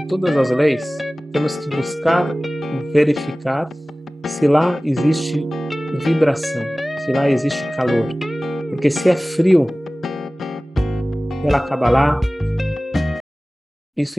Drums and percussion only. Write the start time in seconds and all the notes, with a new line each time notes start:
10.77 kick, closed hi-hat
11.50 kick, snare, closed hi-hat
12.22 kick, closed hi-hat
12.95 snare, closed hi-hat
13.14 snare